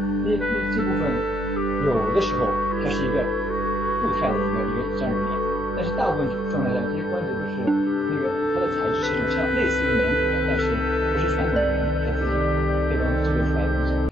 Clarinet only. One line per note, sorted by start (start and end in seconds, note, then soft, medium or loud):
0.41 0.77 B4 medium
0.79 1.58 A4 medium
1.56 1.95 G4 medium
1.93 2.74 F#4 medium
2.72 3.52 E4 medium
3.50 4.29 F#4 medium
4.27 4.81 G4 medium
5.08 5.83 F#4 medium
7.85 8.26 G4 medium
8.24 9.05 A4 medium
9.03 10.61 B4 loud
10.59 11.90 A4 loud
12.17 13.00 G4 medium
12.98 13.56 A4 medium